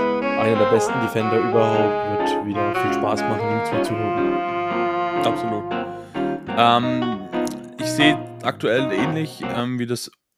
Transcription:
Already playing: upright bass C#2, hollow-body jazz guitar G#3 B3 E4, tenor saxophone B3, flugelhorn B4
0.21 tenor saxophone C#4, flugelhorn C#5
0.53 upright bass G#1, hollow-body jazz guitar F#3 A#3 C4, tenor saxophone C4, flugelhorn C5
0.74 tenor saxophone G#3, flugelhorn G#4
0.86 hollow-body jazz guitar F#3 A#3 C4, tenor saxophone A#3, flugelhorn A#4
1.20 tenor saxophone F#3, flugelhorn F#4
1.52 upright bass C2, tenor saxophone G#3, flugelhorn G#4
1.73 hollow-body jazz guitar F#3 A#3 D#4
2.19 upright bass F2, hollow-body jazz guitar F3 C#4 D#4 A4
2.51 upright bass A#1, tenor saxophone F3, flugelhorn F4
2.74 tenor saxophone F#3, flugelhorn F#4
2.85 hollow-body jazz guitar G#3 C#4 F4
3.17 tenor saxophone G#3, flugelhorn G#4
3.39 tenor saxophone A#3, flugelhorn A#4
3.51 upright bass D#2
3.71 hollow-body jazz guitar D#3 G3 C#4 F4, tenor saxophone C#4, flugelhorn C#5
3.85 tenor saxophone F3, flugelhorn F4
4.16 upright bass D#2, hollow-body jazz guitar D#3 G3 C#4 F4
4.49 upright bass G#1
4.70 hollow-body jazz guitar F#3 A#3 C4
5.16 upright bass F1, hollow-body jazz guitar D#3 A3 C#4
5.48 upright bass G#1
5.71 hollow-body jazz guitar F#3 A#3 C4
6.14 upright bass D#2, hollow-body jazz guitar D#3 G3 C#4 F4
6.46 upright bass G#2, hollow-body jazz guitar F#3 A#3 C4
6.79 upright bass F2, hollow-body jazz guitar D#4
7.02 hollow-body jazz guitar F#4
7.12 upright bass D#2
7.33 hollow-body jazz guitar F3 B3 D#4, muted upright bass stroke
7.45 upright bass C#2
7.66 muted upright bass stroke
7.79 upright bass B1, hollow-body jazz guitar D#4
7.99 hollow-body jazz guitar F3 B3 D#4 F4
8.11 upright bass A#1
8.44 upright bass G#1
8.77 upright bass F#1, hollow-body jazz guitar D#4
8.98 hollow-body jazz guitar F#3 A#3 C4 F#4
9.10 upright bass A#1
9.31 muted upright bass stroke
9.43 upright bass C2, hollow-body jazz guitar F#3 A#3 C4

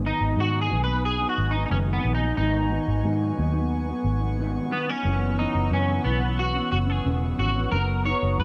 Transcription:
Already playing: fingered electric bass G#1, analog synth pad B3 F#5 G#5 D#6
0.02 clean electric guitar D#3 F#3 B3 D#4
0.06 clean electric guitar D#4
0.21 fingered electric bass G#1
0.36 clean electric guitar G#2 D#3 F#3 B3 D#4, fingered electric bass G#2
0.40 clean electric guitar F#4
0.61 clean electric guitar G#4
0.68 fingered electric bass B1, clean electric guitar D#3 F#3 B3 D#4
0.84 clean electric guitar B3 D#4 B4
0.89 clean electric guitar F#3
1.05 clean electric guitar G#4
1.18 clean electric guitar B3 D#4
1.22 clean electric guitar F#3
1.29 clean electric guitar F#4
1.38 fingered electric bass G#1
1.51 clean electric guitar D#4
1.55 clean electric guitar F#3 B3
1.66 clean electric guitar G#2 D#3 D#4
1.70 fingered electric bass F#1, clean electric guitar F#3 B3 C#4 D#4
1.93 clean electric guitar B3
2.02 fingered electric bass A#1, clean electric guitar D#3 F#3 B3 D#4
2.15 clean electric guitar D#4
2.19 clean electric guitar B3 D#4
2.24 clean electric guitar F#3
2.37 fingered electric bass G#1, clean electric guitar G#2 D#3 F#3 B3 D#4, analog synth pad C#6
2.69 clean electric guitar D#3 F#3 B3 D#4
2.88 fingered electric bass G#1
3.02 clean electric guitar G#2 D#3 F#3 B3 D#4, fingered electric bass G#2
3.37 fingered electric bass D#2, clean electric guitar D#3 F#3 B3
3.41 clean electric guitar D#4
3.53 clean electric guitar F#3 B3 D#4
3.87 clean electric guitar F#3 B3 D#4
4.04 fingered electric bass G#1
4.21 clean electric guitar F#3 B3 D#4
4.38 clean electric guitar G#2 D#3 F#3 B3 D#4
4.70 clean electric guitar D#3 F#3 B3 D#4
4.86 clean electric guitar B3 C#4 D#4
4.91 clean electric guitar F#3
5.03 fingered electric bass F#1, clean electric guitar F#2 C#3 E3 B3 C#4, analog synth pad E6
5.36 clean electric guitar C#3 E3 B3 C#4 D#4
5.55 fingered electric bass F#1
5.70 clean electric guitar F#2 C#3 E3 B3 C#4, fingered electric bass F#2
6.03 fingered electric bass B1, clean electric guitar C#3 E3 B3 C#4
6.20 clean electric guitar B3 C#4
6.24 clean electric guitar E3
6.39 clean electric guitar F#4
6.54 clean electric guitar E3 B3 C#4
6.72 fingered electric bass F#1, clean electric guitar F#4
6.87 clean electric guitar E3 B3 C#4 G#4
7.04 fingered electric bass E1, clean electric guitar F#2 C#3 E3 B3 C#4
7.37 fingered electric bass G#1, clean electric guitar C#3 E3 B3 F#4
7.41 clean electric guitar C#4
7.54 clean electric guitar B3 C#4
7.58 clean electric guitar E3
7.71 fingered electric bass F#1, clean electric guitar F#3 D#4 F#4 A#4, analog synth pad A#5 D#6
8.05 clean electric guitar D#4 F#4 B4 C#5
8.23 fingered electric bass F#1
8.38 fingered electric bass F#2, clean electric guitar F#3 D#4 F#4 B4

